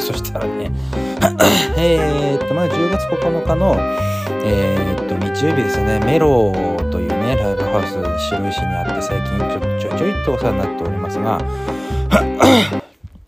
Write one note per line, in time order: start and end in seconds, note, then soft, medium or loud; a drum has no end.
0.02 0.28 F4 medium
0.02 davul high soft
0.13 0.44 G#1 medium
0.13 davul high medium
0.13 davul low medium
0.28 davul high soft
0.41 0.59 G#3 medium
0.41 0.60 C4 medium
0.41 0.60 D#4 soft
0.41 0.61 G#4 medium
0.41 davul high medium
0.54 davul high soft
0.64 0.97 C2 loud
0.64 davul low medium
0.79 davul high soft
0.93 1.12 G3 medium
0.93 1.13 C4 medium
0.93 1.13 D#4 medium
0.93 1.13 G4 medium
0.93 davul high medium
1.17 1.50 G2 loud
1.17 1.37 F4 medium
1.17 davul high medium
1.35 1.50 D#4 medium
1.46 1.64 G3 medium
1.46 1.65 C4 medium
1.46 1.65 D#4 medium
1.46 1.65 G4 medium
1.46 1.74 G4 medium
1.46 davul high medium
1.57 davul high soft
1.68 2.12 C2 medium
1.68 davul low medium
1.72 1.97 B4 medium
1.97 2.14 G3 soft
1.97 2.14 C4 soft
1.97 2.15 D#4 soft
1.97 2.15 G4 soft
1.97 2.03 G#4 medium
2.02 2.12 G4 medium
2.07 2.20 G#4 medium
2.07 davul high soft
2.18 2.37 G3 medium
2.18 2.37 C4 medium
2.18 2.37 D#4 medium
2.18 2.31 G4 medium
2.18 2.37 G4 medium
2.18 davul high medium
2.30 2.42 B4 loud
2.40 2.72 G2 medium
2.40 2.74 C5 loud
2.40 davul high medium
2.70 2.89 G3 medium
2.70 2.89 C4 medium
2.70 2.89 D#4 medium
2.70 2.90 G4 medium
2.70 2.95 D5 loud
2.70 davul high medium
2.83 davul high soft
2.93 3.26 C2 medium
2.93 3.08 D#5 loud
2.93 davul high medium
2.93 davul low medium
3.08 3.14 C5 medium
3.08 davul high soft
3.13 3.20 B4 medium
3.18 3.27 C5 loud
3.18 davul high medium
3.22 3.41 G3 medium
3.22 3.41 C4 soft
3.22 3.41 D#4 medium
3.22 3.41 G4 medium
3.22 3.45 B4 medium
3.45 3.78 C2 loud
3.45 3.74 C5 medium
3.45 davul low medium
3.61 davul high soft
3.73 3.93 G3 medium
3.73 3.94 C4 soft
3.73 3.94 D#4 medium
3.73 3.94 G4 medium
3.73 4.23 D#5 loud
3.73 davul high medium
3.98 4.30 G2 medium
3.98 davul high medium
4.22 4.29 D5 medium
4.27 4.46 G3 medium
4.27 4.46 C4 medium
4.27 4.47 D#4 medium
4.27 4.47 G4 medium
4.27 4.51 C5 loud
4.27 davul high medium
4.49 4.94 C2 medium
4.49 4.64 B4 loud
4.49 davul low loud
4.63 4.78 C5 loud
4.76 4.95 G3 medium
4.76 4.95 C4 soft
4.76 4.95 D#4 medium
4.76 4.96 G4 medium
4.76 4.84 D5 medium
4.76 davul high medium
4.85 4.99 C5 medium
4.85 4.90 D5 medium
4.85 davul high soft
4.98 5.17 G3 medium
4.98 5.17 C4 soft
4.98 5.18 D#4 soft
4.98 5.18 G4 medium
4.98 5.10 B4 medium
4.98 davul high medium
5.09 5.17 G4 medium
5.16 5.23 F4 medium
5.21 5.54 G2 medium
5.21 6.41 G4 loud
5.21 davul high medium
5.50 5.69 G3 medium
5.50 5.69 C4 medium
5.50 5.70 D#4 medium
5.50 5.70 G4 medium
5.50 davul high medium
5.62 davul high soft
5.74 6.06 C2 medium
5.74 davul high medium
5.74 davul low medium
5.88 davul high soft
6.02 6.21 G3 medium
6.02 6.21 C4 medium
6.02 6.22 D#4 medium
6.02 6.22 G4 medium
6.02 davul high medium
6.24 6.59 G1 medium
6.24 davul low medium
6.41 davul high soft
6.54 6.74 G3 medium
6.54 6.74 B3 medium
6.54 6.74 D4 medium
6.54 6.75 G4 medium
6.54 davul high medium
6.78 7.12 D2 loud
6.78 7.10 B4 medium
6.78 davul high medium
7.08 7.27 G3 medium
7.08 7.27 B3 medium
7.08 7.27 D4 medium
7.08 7.27 G4 medium
7.08 7.23 C5 medium
7.08 davul high medium
7.21 7.33 D5 medium
7.21 davul high soft
7.31 7.76 G1 medium
7.31 7.43 C5 loud
7.31 davul low medium
7.44 7.56 B4 medium
7.57 7.76 G3 medium
7.57 7.76 B3 medium
7.57 7.77 D4 medium
7.57 7.77 G4 medium
7.57 7.68 B4 loud
7.57 davul high medium
7.67 7.80 C5 medium
7.78 7.97 G3 medium
7.78 7.98 B3 soft
7.78 7.98 D4 soft
7.78 7.99 G4 medium
7.78 7.90 D5 medium
7.83 davul high medium
7.91 8.02 B4 medium
8.02 8.35 D2 medium
8.02 8.30 D#5 medium
8.02 davul high medium
8.32 8.51 G3 soft
8.32 8.51 B3 medium
8.32 8.51 D4 medium
8.32 8.51 G4 medium
8.32 8.37 F5 loud
8.32 davul high medium
8.44 8.86 G5 medium
8.44 davul high soft
8.57 8.88 B1 medium
8.57 davul high medium
8.57 davul low medium
8.74 davul high soft
8.85 9.03 G3 medium
8.85 9.04 B3 medium
8.85 9.04 D4 medium
8.85 9.04 G4 medium
8.85 8.99 F5 medium
8.89 davul high medium
8.98 9.12 D#5 medium
9.09 9.41 C2 loud
9.09 9.41 D5 medium
9.09 davul low medium
9.25 davul high soft
9.39 9.56 G3 medium
9.39 9.57 C4 medium
9.39 9.57 D#4 medium
9.39 9.57 G4 medium
9.39 9.49 D#5 medium
9.39 davul high medium
9.49 9.55 D#5 medium
9.49 davul high soft
9.61 9.93 G2 loud
9.61 9.91 C5 medium
9.61 davul high medium
9.78 davul high soft
9.90 10.09 G3 medium
9.90 10.09 C4 medium
9.90 10.09 D#4 soft
9.90 10.10 G4 medium
9.90 10.03 D#5 medium
9.90 davul high medium
10.02 10.29 D5 medium
10.02 davul high soft
10.15 10.57 C2 medium
10.15 davul low medium
10.27 10.43 C5 medium
10.41 10.58 G3 medium
10.41 10.58 C4 medium
10.41 10.58 D#4 soft
10.41 10.59 G4 medium
10.41 10.53 B4 medium
10.41 davul high medium
10.52 10.62 C5 medium
10.52 davul high soft
10.62 10.79 G3 medium
10.62 10.80 C4 soft
10.62 10.80 D#4 medium
10.62 10.80 G4 medium
10.62 10.73 G#4 medium
10.62 davul high medium
10.73 10.81 G4 soft
10.80 10.90 G#4 medium
10.85 11.17 G2 medium
10.85 10.99 G4 medium
10.85 davul high medium
10.97 11.08 G#4 medium
11.01 davul high soft
11.06 11.18 G4 medium
11.14 11.32 G3 medium
11.14 11.32 C4 soft
11.14 11.33 D#4 medium
11.14 11.33 G4 medium
11.14 11.25 G#4 medium
11.23 11.32 G4 medium
11.28 11.39 G#4 soft
11.28 davul high soft
11.37 11.69 C2 medium
11.37 11.49 G4 medium
11.37 davul high medium
11.37 davul low medium
11.47 11.56 G#4 medium
11.54 11.67 G4 medium
11.54 davul high soft
11.66 11.85 G3 medium
11.66 11.85 C4 medium
11.66 11.85 D#4 medium
11.66 11.85 G4 medium
11.66 11.73 G#4 medium
11.66 davul high medium
11.72 12.05 G4 medium
11.80 davul high soft
11.90 12.22 C2 loud
11.90 davul low medium
12.06 davul high soft
12.19 12.37 G3 medium
12.19 12.37 C4 medium
12.19 12.37 D#4 medium
12.19 12.38 G4 medium
12.19 davul high medium
12.42 12.74 G2 loud
12.42 davul high medium
12.71 12.80 G3 medium
12.71 12.80 C4 medium
12.71 12.80 D#4 medium
12.71 12.80 G4 medium
12.71 davul high medium